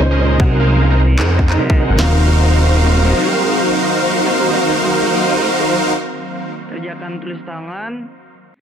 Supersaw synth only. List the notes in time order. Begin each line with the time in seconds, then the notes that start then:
0.11 C#4 G#4 A#4 C5 D#5
0.40 D#4 G#4 A#4 C5 F#5
0.60 D#4 G#4 A#4 C5 F5
0.90 D#4 G#4 A#4 C5 A#5
1.19 D#4 G#4 A#4 C5 F#5
1.50 D#4 G#4 A#4 C5 A#5
1.69 D#4 G#4 A#4 C5 F#5
1.98 D#4 F#4 A#4 C5 F5